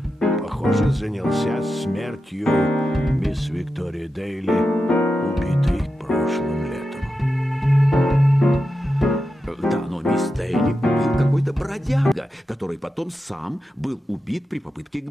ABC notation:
X:1
M:4/4
L:1/8
Q:"Swing" 1/4=198
K:Bb
V:1 name="Grand piano"
z [F,_A,CE_A] z2 [D,A,B,CB] z3 | [E,G,B,DG]4- [E,G,B,DG] z3 | [E,B,CDG]4 z4 | z4 z [F,A,B,DA]3 |
[F,_C_DEB]4- [F,CDEB] z3 | [K:F#] [F,A,CDG]4- [F,A,CDG] z3 | z4 [=F,=C_D_E=A] z2 [F,G,^A,D=F] | z3 [E,G,A,CG] z3 [E,G,^B,D=G] |
z2 [=F,_A,=C_E=G] z2 [=D,^G,^A,B,=D] z [^D,^F,A,^C^E]- | [D,F,A,CE]2 z4 z [=E,=G,B,=D=G] |]
V:2 name="Upright bass" clef=bass
E,2 z B,, _A,, C, B,,2- | B,, z6 z | z3 D, C, E, D,2- | D, z6 z |
z3 E, _D, F, E,2- | [K:F#] _E, z4 z A,, ^B,,- | ^B,,2 _D,2 =C, D,3 | E,2 C, D,3 E,2- |
E, z3 B,,2 A,,2- | A,, C,2 z D,2 C,2 |]